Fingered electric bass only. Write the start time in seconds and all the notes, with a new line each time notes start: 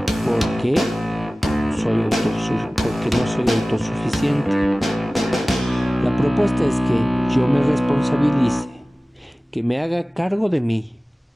0.08 A1
0.76 A1
1.44 D2
1.77 A1
2.11 A1
2.78 A1
3.12 A1
3.45 A1
3.79 A1
4.14 A1
4.46 G2
4.81 A1
5.15 A1
5.48 B1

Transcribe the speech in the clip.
porque, soy porque no soy autosuficiente. La propuesta es que yo me responsabilice, que me haga cargo de mí,